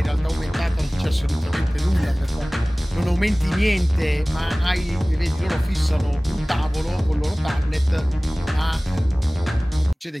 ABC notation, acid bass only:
X:1
M:4/4
L:1/16
Q:1/4=121
K:Ebm
V:1 name="Acid bass" clef=bass
E,, E, E,, F,, E,, F,, E,, G,, E,, D,, E,, F,, B,, E,, E, G,, | E,, E,, E,, E, B,, E,, E,, G,, E,, E,, G,, E, E,, E,, F,, G,, | E,, E, E,, F,, E,, F,, E,, G,, E,, D,, E,, F,, B,, E,, E, G,, | E,, E,, E,, E, B,, E,, E,, G,, E,, E,, G,, E, E,, E,, F,, G,, |
E,, E, E,, F,, E,, F,, E,, G,, E,, D,, E,, F,, B,, E,, E, G,, |]